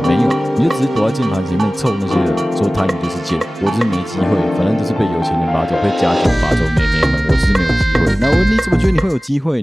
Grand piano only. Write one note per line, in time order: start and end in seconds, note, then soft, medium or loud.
0.00 2.06 D3 medium
0.00 2.07 G3 medium
0.00 2.13 F4 medium
0.05 2.08 A#3 medium
0.05 2.09 C4 medium
0.05 2.09 G4 medium
2.08 4.13 D#3 medium
2.08 4.14 F3 medium
2.08 2.18 G#3 medium
2.13 4.15 C4 medium
2.13 4.16 F4 medium
2.18 4.17 A3 medium
4.15 6.20 D#3 medium
4.15 6.21 F3 medium
4.15 5.71 A3 medium
4.20 5.72 C4 medium
4.20 5.72 D4 medium
4.96 5.20 A5 medium
5.22 5.46 G5 medium
5.48 5.72 F5 medium
5.73 5.87 D#4 medium
5.73 5.87 C5 medium
5.73 6.22 F5 medium
5.88 5.99 C4 medium
5.88 5.99 A4 medium
5.99 6.13 G4 medium
6.13 6.39 G3 medium
6.13 6.38 D#4 medium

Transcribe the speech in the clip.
没有。你就只是躲在键盘前面凑那些人，说台女就是贱，我就是没机会，反正都是被有钱人拔走，被假酒拔走，妹妹们，我就是没有机会。那我你怎么觉得你会有机会？